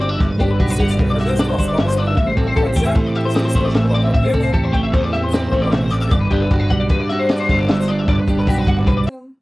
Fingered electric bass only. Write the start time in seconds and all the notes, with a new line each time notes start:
Already playing: G1
0.20 G1
0.40 G1
0.60 B1
0.80 G1
1.00 B1
1.59 G1
2.17 A1
2.37 A1
2.56 A1
2.76 E2
2.96 A2
3.55 A1
4.14 A1
4.34 C2
4.54 E2
4.74 A1
4.93 E2
5.52 A1
6.12 G1
6.31 G1
6.51 G1
6.71 B1
6.91 G2
7.49 G1
8.08 G1
8.28 G1
8.47 B1
8.67 G1
8.87 B1